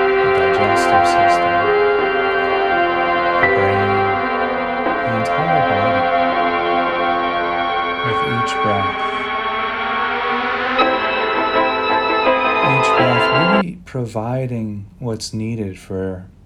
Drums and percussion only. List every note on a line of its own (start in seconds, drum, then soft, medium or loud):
0.21 taiko medium
0.57 taiko medium
1.10 taiko medium
1.99 taiko medium
2.52 taiko medium
3.06 taiko medium
3.42 taiko medium
3.96 taiko medium
4.86 taiko medium
5.40 taiko medium
5.95 taiko medium
6.32 taiko medium
6.87 taiko medium
10.81 concert bass drum medium
10.81 taiko medium
10.81 crash medium
11.54 taiko medium
11.73 taiko low soft
12.27 taiko medium
12.81 taiko low soft
12.98 taiko medium
13.52 taiko low soft